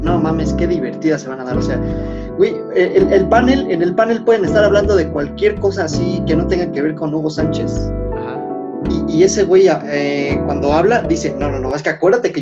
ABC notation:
X:1
M:4/4
L:1/16
Q:"Swing 16ths" 1/4=82
K:D
V:1 name="Upright piano"
z12 [FB] [EA]2 [DG]- | [DG] z12 z3 | z8 z3 [FB] [EAa] [DGf] [CFe] [B,E]- | [B,E] z4 [A,D] [CF] [B,E]2 z3 [Ad] [Gc] [FB] [EA] |]
V:2 name="Upright piano"
[D,G,A,=CE]2 [D,G,A,CE]6 [D,G,A,B,E]8 | [D,F,A,CE]2 [D,F,A,CF]6 [D,F,A,B,E]8 | [D,G,A,=CE]2 [D,G,A,CE]6 [D,G,A,B,E]8 | [D,F,A,CE]2 z6 [D,F,A,B,E]8 |]
V:3 name="Upright bass" clef=bass
=C,,3 z4 z A,,,2 G,,,2 z4 | D,,3 z4 z E,,2 E,,2 D,,2 G,,,2 | =C,,3 z4 z A,,,2 G,,,2 z4 | D,,3 z4 z E,,2 E,,2 D,,2 G,,,2 |]